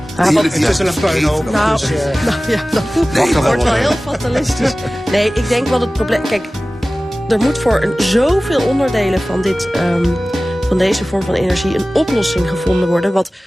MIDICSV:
0, 0, Header, 1, 6, 480
1, 0, Start_track
1, 0, Tempo, 584226
1, 1766, Time_signature, 4, 2, 24, 8
1, 10872, End_track
2, 0, Start_track
2, 0, Title_t, "Alto saxophone"
2, 0, Program_c, 0, 65
2, 1766, Note_on_c, 0, 63, 80
2, 2254, Note_on_c, 0, 67, 91
2, 2266, Note_off_c, 0, 63, 0
2, 2740, Note_on_c, 0, 68, 79
2, 2752, Note_off_c, 0, 67, 0
2, 3455, Note_off_c, 0, 68, 0
2, 3693, Note_on_c, 0, 66, 90
2, 4187, Note_on_c, 0, 68, 86
2, 4199, Note_off_c, 0, 66, 0
2, 4659, Note_off_c, 0, 68, 0
2, 4663, Note_on_c, 0, 67, 83
2, 4880, Note_off_c, 0, 67, 0
2, 4915, Note_on_c, 0, 63, 80
2, 5350, Note_off_c, 0, 63, 0
2, 5626, Note_on_c, 0, 67, 84
2, 6101, Note_on_c, 0, 70, 91
2, 6114, Note_off_c, 0, 67, 0
2, 6582, Note_on_c, 0, 71, 91
2, 6595, Note_off_c, 0, 70, 0
2, 6821, Note_on_c, 0, 68, 87
2, 6833, Note_off_c, 0, 71, 0
2, 6932, Note_off_c, 0, 68, 0
2, 6937, Note_on_c, 0, 68, 89
2, 7066, Note_on_c, 0, 66, 87
2, 7079, Note_off_c, 0, 68, 0
2, 7536, Note_on_c, 0, 68, 99
2, 7548, Note_off_c, 0, 66, 0
2, 7773, Note_on_c, 0, 70, 98
2, 7785, Note_off_c, 0, 68, 0
2, 8249, Note_on_c, 0, 71, 93
2, 8261, Note_off_c, 0, 70, 0
2, 9208, Note_off_c, 0, 71, 0
2, 9458, Note_on_c, 0, 67, 80
2, 9934, Note_on_c, 0, 70, 87
2, 9946, Note_off_c, 0, 67, 0
2, 10173, Note_on_c, 0, 71, 101
2, 10185, Note_off_c, 0, 70, 0
2, 10872, Note_off_c, 0, 71, 0
2, 10872, End_track
3, 0, Start_track
3, 0, Title_t, "Grand piano"
3, 0, Program_c, 1, 0
3, 0, Note_on_c, 1, 51, 76
3, 0, Note_on_c, 1, 59, 71
3, 0, Note_on_c, 1, 66, 84
3, 187, Note_off_c, 1, 51, 0
3, 188, Note_off_c, 1, 66, 0
3, 189, Note_off_c, 1, 59, 0
3, 320, Note_on_c, 1, 51, 87
3, 320, Note_on_c, 1, 59, 76
3, 321, Note_on_c, 1, 66, 93
3, 497, Note_off_c, 1, 51, 0
3, 497, Note_off_c, 1, 59, 0
3, 497, Note_off_c, 1, 66, 0
3, 557, Note_on_c, 1, 66, 97
3, 558, Note_on_c, 1, 51, 80
3, 558, Note_on_c, 1, 59, 70
3, 735, Note_off_c, 1, 66, 0
3, 736, Note_off_c, 1, 51, 0
3, 736, Note_off_c, 1, 59, 0
3, 795, Note_on_c, 1, 52, 69
3, 797, Note_on_c, 1, 59, 63
3, 799, Note_on_c, 1, 67, 79
3, 1062, Note_off_c, 1, 52, 0
3, 1063, Note_off_c, 1, 59, 0
3, 1064, Note_off_c, 1, 67, 0
3, 1155, Note_on_c, 1, 52, 72
3, 1158, Note_on_c, 1, 59, 72
3, 1158, Note_on_c, 1, 67, 76
3, 1423, Note_off_c, 1, 52, 0
3, 1424, Note_off_c, 1, 59, 0
3, 1424, Note_off_c, 1, 67, 0
3, 1513, Note_on_c, 1, 52, 75
3, 1516, Note_on_c, 1, 59, 72
3, 1518, Note_on_c, 1, 67, 92
3, 1695, Note_off_c, 1, 52, 0
3, 1696, Note_off_c, 1, 59, 0
3, 1697, Note_off_c, 1, 67, 0
3, 1757, Note_on_c, 1, 61, 56
3, 1758, Note_on_c, 1, 51, 64
3, 1762, Note_on_c, 1, 64, 61
3, 1814, Note_on_c, 1, 67, 79
3, 1818, Note_off_c, 1, 64, 0
3, 2112, Note_off_c, 1, 61, 0
3, 2113, Note_off_c, 1, 51, 0
3, 2140, Note_off_c, 1, 67, 0
3, 2243, Note_on_c, 1, 51, 63
3, 2244, Note_on_c, 1, 61, 62
3, 2247, Note_on_c, 1, 67, 69
3, 2420, Note_off_c, 1, 51, 0
3, 2420, Note_off_c, 1, 61, 0
3, 2422, Note_off_c, 1, 67, 0
3, 2485, Note_on_c, 1, 61, 65
3, 2485, Note_on_c, 1, 67, 73
3, 2486, Note_on_c, 1, 51, 64
3, 2661, Note_off_c, 1, 61, 0
3, 2661, Note_off_c, 1, 67, 0
3, 2662, Note_off_c, 1, 51, 0
3, 2725, Note_on_c, 1, 51, 66
3, 2727, Note_on_c, 1, 59, 49
3, 2731, Note_on_c, 1, 68, 68
3, 2989, Note_off_c, 1, 51, 0
3, 2990, Note_off_c, 1, 59, 0
3, 2992, Note_off_c, 1, 68, 0
3, 3085, Note_on_c, 1, 51, 59
3, 3087, Note_on_c, 1, 59, 55
3, 3089, Note_on_c, 1, 68, 58
3, 3349, Note_off_c, 1, 51, 0
3, 3350, Note_off_c, 1, 59, 0
3, 3351, Note_off_c, 1, 68, 0
3, 3452, Note_on_c, 1, 51, 73
3, 3452, Note_on_c, 1, 59, 67
3, 3455, Note_on_c, 1, 68, 81
3, 3625, Note_off_c, 1, 51, 0
3, 3625, Note_off_c, 1, 59, 0
3, 3627, Note_off_c, 1, 68, 0
3, 3695, Note_on_c, 1, 51, 62
3, 3696, Note_on_c, 1, 59, 62
3, 3698, Note_on_c, 1, 66, 76
3, 4042, Note_off_c, 1, 51, 0
3, 4043, Note_off_c, 1, 59, 0
3, 4044, Note_off_c, 1, 66, 0
3, 4173, Note_on_c, 1, 51, 62
3, 4174, Note_on_c, 1, 59, 62
3, 4176, Note_on_c, 1, 66, 69
3, 4347, Note_off_c, 1, 51, 0
3, 4347, Note_off_c, 1, 59, 0
3, 4348, Note_off_c, 1, 66, 0
3, 4414, Note_on_c, 1, 51, 69
3, 4415, Note_on_c, 1, 59, 58
3, 4415, Note_on_c, 1, 68, 79
3, 4587, Note_off_c, 1, 51, 0
3, 4587, Note_off_c, 1, 68, 0
3, 4588, Note_off_c, 1, 59, 0
3, 4654, Note_on_c, 1, 52, 64
3, 4654, Note_on_c, 1, 59, 53
3, 4655, Note_on_c, 1, 67, 70
3, 4914, Note_off_c, 1, 52, 0
3, 4915, Note_off_c, 1, 59, 0
3, 4915, Note_off_c, 1, 67, 0
3, 5013, Note_on_c, 1, 52, 58
3, 5014, Note_on_c, 1, 59, 50
3, 5015, Note_on_c, 1, 67, 62
3, 5274, Note_off_c, 1, 52, 0
3, 5275, Note_off_c, 1, 59, 0
3, 5275, Note_off_c, 1, 67, 0
3, 5375, Note_on_c, 1, 67, 71
3, 5376, Note_on_c, 1, 52, 67
3, 5376, Note_on_c, 1, 59, 65
3, 5548, Note_off_c, 1, 52, 0
3, 5548, Note_off_c, 1, 59, 0
3, 5548, Note_off_c, 1, 67, 0
3, 5608, Note_on_c, 1, 51, 61
3, 5611, Note_on_c, 1, 61, 57
3, 5611, Note_on_c, 1, 67, 79
3, 5959, Note_off_c, 1, 51, 0
3, 5961, Note_off_c, 1, 61, 0
3, 5961, Note_off_c, 1, 67, 0
3, 6090, Note_on_c, 1, 51, 67
3, 6090, Note_on_c, 1, 61, 61
3, 6092, Note_on_c, 1, 67, 79
3, 6265, Note_off_c, 1, 51, 0
3, 6265, Note_off_c, 1, 61, 0
3, 6267, Note_off_c, 1, 67, 0
3, 6328, Note_on_c, 1, 51, 70
3, 6328, Note_on_c, 1, 61, 69
3, 6329, Note_on_c, 1, 67, 70
3, 6504, Note_off_c, 1, 51, 0
3, 6505, Note_off_c, 1, 61, 0
3, 6505, Note_off_c, 1, 67, 0
3, 6570, Note_on_c, 1, 51, 61
3, 6570, Note_on_c, 1, 59, 56
3, 6571, Note_on_c, 1, 68, 67
3, 6833, Note_off_c, 1, 51, 0
3, 6833, Note_off_c, 1, 59, 0
3, 6834, Note_off_c, 1, 68, 0
3, 6931, Note_on_c, 1, 51, 59
3, 6932, Note_on_c, 1, 59, 55
3, 6933, Note_on_c, 1, 68, 61
3, 7193, Note_off_c, 1, 51, 0
3, 7194, Note_off_c, 1, 59, 0
3, 7194, Note_off_c, 1, 68, 0
3, 7292, Note_on_c, 1, 59, 60
3, 7293, Note_on_c, 1, 51, 63
3, 7295, Note_on_c, 1, 68, 79
3, 7466, Note_off_c, 1, 59, 0
3, 7467, Note_off_c, 1, 51, 0
3, 7468, Note_off_c, 1, 68, 0
3, 7529, Note_on_c, 1, 50, 51
3, 7530, Note_on_c, 1, 59, 61
3, 7534, Note_on_c, 1, 66, 68
3, 7584, Note_off_c, 1, 50, 0
3, 7584, Note_on_c, 1, 51, 67
3, 7880, Note_off_c, 1, 59, 0
3, 7882, Note_off_c, 1, 66, 0
3, 7907, Note_off_c, 1, 51, 0
3, 8007, Note_on_c, 1, 51, 67
3, 8010, Note_on_c, 1, 66, 78
3, 8011, Note_on_c, 1, 59, 57
3, 8183, Note_off_c, 1, 51, 0
3, 8185, Note_off_c, 1, 59, 0
3, 8185, Note_off_c, 1, 66, 0
3, 8243, Note_on_c, 1, 51, 72
3, 8246, Note_on_c, 1, 59, 60
3, 8249, Note_on_c, 1, 66, 72
3, 8421, Note_off_c, 1, 51, 0
3, 8423, Note_off_c, 1, 59, 0
3, 8424, Note_off_c, 1, 66, 0
3, 8487, Note_on_c, 1, 52, 64
3, 8487, Note_on_c, 1, 59, 50
3, 8491, Note_on_c, 1, 67, 71
3, 8751, Note_off_c, 1, 52, 0
3, 8751, Note_off_c, 1, 59, 0
3, 8752, Note_off_c, 1, 67, 0
3, 8847, Note_on_c, 1, 52, 70
3, 8847, Note_on_c, 1, 59, 58
3, 8850, Note_on_c, 1, 67, 67
3, 9110, Note_off_c, 1, 52, 0
3, 9110, Note_off_c, 1, 59, 0
3, 9112, Note_off_c, 1, 67, 0
3, 9206, Note_on_c, 1, 52, 80
3, 9211, Note_on_c, 1, 59, 76
3, 9213, Note_on_c, 1, 67, 87
3, 9382, Note_off_c, 1, 52, 0
3, 9384, Note_off_c, 1, 59, 0
3, 9385, Note_off_c, 1, 67, 0
3, 9449, Note_on_c, 1, 51, 64
3, 9449, Note_on_c, 1, 61, 58
3, 9450, Note_on_c, 1, 67, 75
3, 9797, Note_off_c, 1, 51, 0
3, 9797, Note_off_c, 1, 61, 0
3, 9798, Note_off_c, 1, 67, 0
3, 9928, Note_on_c, 1, 51, 61
3, 9931, Note_on_c, 1, 61, 63
3, 9931, Note_on_c, 1, 70, 74
3, 10102, Note_off_c, 1, 51, 0
3, 10103, Note_off_c, 1, 61, 0
3, 10104, Note_off_c, 1, 70, 0
3, 10164, Note_on_c, 1, 51, 66
3, 10168, Note_on_c, 1, 61, 58
3, 10168, Note_on_c, 1, 67, 73
3, 10339, Note_off_c, 1, 51, 0
3, 10342, Note_off_c, 1, 61, 0
3, 10342, Note_off_c, 1, 67, 0
3, 10872, End_track
4, 0, Start_track
4, 0, Title_t, "Fingered electric bass"
4, 0, Program_c, 2, 33
4, 72, Note_on_c, 2, 30, 72
4, 449, Note_off_c, 2, 30, 0
4, 557, Note_on_c, 2, 30, 80
4, 746, Note_off_c, 2, 30, 0
4, 796, Note_on_c, 2, 40, 96
4, 986, Note_off_c, 2, 40, 0
4, 1041, Note_on_c, 2, 34, 72
4, 1229, Note_off_c, 2, 34, 0
4, 1281, Note_on_c, 2, 37, 77
4, 1469, Note_off_c, 2, 37, 0
4, 1523, Note_on_c, 2, 38, 75
4, 1710, Note_off_c, 2, 38, 0
4, 1760, Note_on_c, 2, 39, 91
4, 1949, Note_off_c, 2, 39, 0
4, 2002, Note_on_c, 2, 34, 68
4, 2190, Note_off_c, 2, 34, 0
4, 2244, Note_on_c, 2, 34, 74
4, 2432, Note_off_c, 2, 34, 0
4, 2483, Note_on_c, 2, 51, 87
4, 2671, Note_off_c, 2, 51, 0
4, 2729, Note_on_c, 2, 32, 94
4, 2915, Note_off_c, 2, 32, 0
4, 3083, Note_on_c, 2, 35, 67
4, 3271, Note_off_c, 2, 35, 0
4, 3320, Note_on_c, 2, 32, 69
4, 3417, Note_off_c, 2, 32, 0
4, 3441, Note_on_c, 2, 34, 81
4, 3630, Note_off_c, 2, 34, 0
4, 3686, Note_on_c, 2, 35, 91
4, 3874, Note_off_c, 2, 35, 0
4, 3926, Note_on_c, 2, 30, 70
4, 4113, Note_off_c, 2, 30, 0
4, 4162, Note_on_c, 2, 30, 74
4, 4351, Note_off_c, 2, 30, 0
4, 4407, Note_on_c, 2, 47, 74
4, 4594, Note_off_c, 2, 47, 0
4, 4645, Note_on_c, 2, 40, 88
4, 4833, Note_off_c, 2, 40, 0
4, 4895, Note_on_c, 2, 35, 74
4, 5079, Note_off_c, 2, 35, 0
4, 5366, Note_on_c, 2, 31, 69
4, 5554, Note_off_c, 2, 31, 0
4, 5609, Note_on_c, 2, 39, 82
4, 5796, Note_off_c, 2, 39, 0
4, 5849, Note_on_c, 2, 34, 70
4, 6036, Note_off_c, 2, 34, 0
4, 6086, Note_on_c, 2, 34, 96
4, 6274, Note_off_c, 2, 34, 0
4, 6333, Note_on_c, 2, 51, 82
4, 6518, Note_off_c, 2, 51, 0
4, 6566, Note_on_c, 2, 32, 95
4, 6754, Note_off_c, 2, 32, 0
4, 6813, Note_on_c, 2, 34, 73
4, 6998, Note_off_c, 2, 34, 0
4, 7053, Note_on_c, 2, 33, 80
4, 7238, Note_off_c, 2, 33, 0
4, 7294, Note_on_c, 2, 34, 84
4, 7479, Note_off_c, 2, 34, 0
4, 7533, Note_on_c, 2, 35, 91
4, 7718, Note_off_c, 2, 35, 0
4, 7766, Note_on_c, 2, 30, 64
4, 7953, Note_off_c, 2, 30, 0
4, 8009, Note_on_c, 2, 30, 82
4, 8195, Note_off_c, 2, 30, 0
4, 8252, Note_on_c, 2, 42, 92
4, 8437, Note_off_c, 2, 42, 0
4, 8492, Note_on_c, 2, 40, 103
4, 8677, Note_off_c, 2, 40, 0
4, 8731, Note_on_c, 2, 35, 74
4, 8916, Note_off_c, 2, 35, 0
4, 8968, Note_on_c, 2, 37, 76
4, 9154, Note_off_c, 2, 37, 0
4, 9207, Note_on_c, 2, 38, 77
4, 9393, Note_off_c, 2, 38, 0
4, 9446, Note_on_c, 2, 39, 86
4, 9633, Note_off_c, 2, 39, 0
4, 9679, Note_on_c, 2, 34, 65
4, 9868, Note_off_c, 2, 34, 0
4, 9921, Note_on_c, 2, 34, 94
4, 10109, Note_off_c, 2, 34, 0
4, 10166, Note_on_c, 2, 51, 70
4, 10352, Note_off_c, 2, 51, 0
4, 10872, End_track
5, 0, Start_track
5, 0, Title_t, "Muted fingered electric bass strokes"
5, 5244, Note_on_c, 9, 29, 42
5, 5326, Note_off_c, 9, 29, 0
5, 10872, End_track
6, 0, Start_track
6, 0, Title_t, "Drums"
6, 72, Note_on_c, 9, 42, 63
6, 154, Note_off_c, 9, 42, 0
6, 197, Note_on_c, 9, 38, 28
6, 279, Note_off_c, 9, 38, 0
6, 313, Note_on_c, 9, 42, 88
6, 318, Note_on_c, 9, 38, 103
6, 395, Note_off_c, 9, 42, 0
6, 401, Note_off_c, 9, 38, 0
6, 559, Note_on_c, 9, 36, 79
6, 559, Note_on_c, 9, 42, 69
6, 641, Note_off_c, 9, 36, 0
6, 641, Note_off_c, 9, 42, 0
6, 796, Note_on_c, 9, 42, 73
6, 798, Note_on_c, 9, 38, 93
6, 878, Note_off_c, 9, 42, 0
6, 880, Note_off_c, 9, 38, 0
6, 1035, Note_on_c, 9, 42, 67
6, 1042, Note_on_c, 9, 36, 78
6, 1117, Note_off_c, 9, 42, 0
6, 1124, Note_off_c, 9, 36, 0
6, 1275, Note_on_c, 9, 38, 100
6, 1282, Note_on_c, 9, 42, 75
6, 1357, Note_off_c, 9, 38, 0
6, 1365, Note_off_c, 9, 42, 0
6, 1522, Note_on_c, 9, 42, 54
6, 1604, Note_off_c, 9, 42, 0
6, 1760, Note_on_c, 9, 42, 85
6, 1762, Note_on_c, 9, 36, 103
6, 1763, Note_on_c, 9, 38, 98
6, 1843, Note_off_c, 9, 42, 0
6, 1844, Note_off_c, 9, 36, 0
6, 1846, Note_off_c, 9, 38, 0
6, 2000, Note_on_c, 9, 42, 67
6, 2082, Note_off_c, 9, 42, 0
6, 2239, Note_on_c, 9, 42, 83
6, 2244, Note_on_c, 9, 38, 102
6, 2321, Note_off_c, 9, 42, 0
6, 2327, Note_off_c, 9, 38, 0
6, 2486, Note_on_c, 9, 36, 88
6, 2488, Note_on_c, 9, 42, 67
6, 2568, Note_off_c, 9, 36, 0
6, 2570, Note_off_c, 9, 42, 0
6, 2725, Note_on_c, 9, 42, 66
6, 2726, Note_on_c, 9, 38, 91
6, 2731, Note_on_c, 9, 36, 74
6, 2807, Note_off_c, 9, 42, 0
6, 2808, Note_off_c, 9, 38, 0
6, 2813, Note_off_c, 9, 36, 0
6, 2965, Note_on_c, 9, 42, 66
6, 2969, Note_on_c, 9, 36, 87
6, 3048, Note_off_c, 9, 42, 0
6, 3052, Note_off_c, 9, 36, 0
6, 3207, Note_on_c, 9, 38, 95
6, 3214, Note_on_c, 9, 42, 74
6, 3289, Note_off_c, 9, 38, 0
6, 3296, Note_off_c, 9, 42, 0
6, 3451, Note_on_c, 9, 42, 57
6, 3533, Note_off_c, 9, 42, 0
6, 3688, Note_on_c, 9, 36, 94
6, 3689, Note_on_c, 9, 42, 83
6, 3692, Note_on_c, 9, 38, 105
6, 3770, Note_off_c, 9, 36, 0
6, 3771, Note_off_c, 9, 42, 0
6, 3774, Note_off_c, 9, 38, 0
6, 3927, Note_on_c, 9, 42, 74
6, 4009, Note_off_c, 9, 42, 0
6, 4053, Note_on_c, 9, 38, 29
6, 4135, Note_off_c, 9, 38, 0
6, 4162, Note_on_c, 9, 42, 81
6, 4168, Note_on_c, 9, 38, 100
6, 4245, Note_off_c, 9, 42, 0
6, 4250, Note_off_c, 9, 38, 0
6, 4411, Note_on_c, 9, 36, 84
6, 4412, Note_on_c, 9, 42, 67
6, 4493, Note_off_c, 9, 36, 0
6, 4495, Note_off_c, 9, 42, 0
6, 4650, Note_on_c, 9, 42, 84
6, 4651, Note_on_c, 9, 38, 90
6, 4732, Note_off_c, 9, 42, 0
6, 4733, Note_off_c, 9, 38, 0
6, 4890, Note_on_c, 9, 42, 62
6, 4893, Note_on_c, 9, 36, 76
6, 4972, Note_off_c, 9, 42, 0
6, 4976, Note_off_c, 9, 36, 0
6, 5130, Note_on_c, 9, 38, 97
6, 5137, Note_on_c, 9, 42, 78
6, 5212, Note_off_c, 9, 38, 0
6, 5219, Note_off_c, 9, 42, 0
6, 5375, Note_on_c, 9, 42, 60
6, 5457, Note_off_c, 9, 42, 0
6, 5609, Note_on_c, 9, 42, 91
6, 5611, Note_on_c, 9, 36, 110
6, 5612, Note_on_c, 9, 38, 109
6, 5691, Note_off_c, 9, 42, 0
6, 5693, Note_off_c, 9, 36, 0
6, 5694, Note_off_c, 9, 38, 0
6, 5847, Note_on_c, 9, 42, 68
6, 5929, Note_off_c, 9, 42, 0
6, 6086, Note_on_c, 9, 42, 73
6, 6092, Note_on_c, 9, 38, 97
6, 6168, Note_off_c, 9, 42, 0
6, 6174, Note_off_c, 9, 38, 0
6, 6332, Note_on_c, 9, 36, 82
6, 6334, Note_on_c, 9, 42, 76
6, 6415, Note_off_c, 9, 36, 0
6, 6416, Note_off_c, 9, 42, 0
6, 6568, Note_on_c, 9, 42, 73
6, 6569, Note_on_c, 9, 38, 100
6, 6650, Note_off_c, 9, 42, 0
6, 6651, Note_off_c, 9, 38, 0
6, 6810, Note_on_c, 9, 42, 75
6, 6814, Note_on_c, 9, 36, 75
6, 6892, Note_off_c, 9, 42, 0
6, 6896, Note_off_c, 9, 36, 0
6, 7053, Note_on_c, 9, 38, 101
6, 7060, Note_on_c, 9, 42, 76
6, 7135, Note_off_c, 9, 38, 0
6, 7142, Note_off_c, 9, 42, 0
6, 7295, Note_on_c, 9, 42, 57
6, 7377, Note_off_c, 9, 42, 0
6, 7532, Note_on_c, 9, 36, 107
6, 7534, Note_on_c, 9, 42, 88
6, 7537, Note_on_c, 9, 38, 101
6, 7614, Note_off_c, 9, 36, 0
6, 7616, Note_off_c, 9, 42, 0
6, 7619, Note_off_c, 9, 38, 0
6, 7772, Note_on_c, 9, 42, 68
6, 7854, Note_off_c, 9, 42, 0
6, 8006, Note_on_c, 9, 42, 76
6, 8012, Note_on_c, 9, 38, 104
6, 8089, Note_off_c, 9, 42, 0
6, 8094, Note_off_c, 9, 38, 0
6, 8252, Note_on_c, 9, 36, 86
6, 8255, Note_on_c, 9, 42, 77
6, 8334, Note_off_c, 9, 36, 0
6, 8337, Note_off_c, 9, 42, 0
6, 8491, Note_on_c, 9, 42, 73
6, 8492, Note_on_c, 9, 38, 100
6, 8573, Note_off_c, 9, 42, 0
6, 8574, Note_off_c, 9, 38, 0
6, 8730, Note_on_c, 9, 42, 70
6, 8733, Note_on_c, 9, 36, 77
6, 8812, Note_off_c, 9, 42, 0
6, 8815, Note_off_c, 9, 36, 0
6, 8968, Note_on_c, 9, 38, 106
6, 8975, Note_on_c, 9, 42, 75
6, 9050, Note_off_c, 9, 38, 0
6, 9057, Note_off_c, 9, 42, 0
6, 9214, Note_on_c, 9, 42, 56
6, 9296, Note_off_c, 9, 42, 0
6, 9448, Note_on_c, 9, 42, 89
6, 9449, Note_on_c, 9, 36, 119
6, 9451, Note_on_c, 9, 38, 99
6, 9530, Note_off_c, 9, 42, 0
6, 9531, Note_off_c, 9, 36, 0
6, 9533, Note_off_c, 9, 38, 0
6, 9688, Note_on_c, 9, 42, 63
6, 9770, Note_off_c, 9, 42, 0
6, 9808, Note_on_c, 9, 38, 28
6, 9891, Note_off_c, 9, 38, 0
6, 9924, Note_on_c, 9, 42, 85
6, 9929, Note_on_c, 9, 38, 104
6, 10006, Note_off_c, 9, 42, 0
6, 10011, Note_off_c, 9, 38, 0
6, 10169, Note_on_c, 9, 36, 79
6, 10170, Note_on_c, 9, 42, 68
6, 10251, Note_off_c, 9, 36, 0
6, 10252, Note_off_c, 9, 42, 0
6, 10405, Note_on_c, 9, 49, 74
6, 10407, Note_on_c, 9, 36, 73
6, 10487, Note_off_c, 9, 49, 0
6, 10489, Note_off_c, 9, 36, 0
6, 10872, End_track
0, 0, End_of_file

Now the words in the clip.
Hele wat- wereld Het is wel een puinhoop. dat. Nou, Dus, eh, nou ja, dat Nee, wordt wel heel fatalistisch. Nee, ik denk wel het probleem. Kijk, er moet voor zoveel onderdelen van, dit, ehm, van deze vorm van energie een oplossing gevonden worden. Wat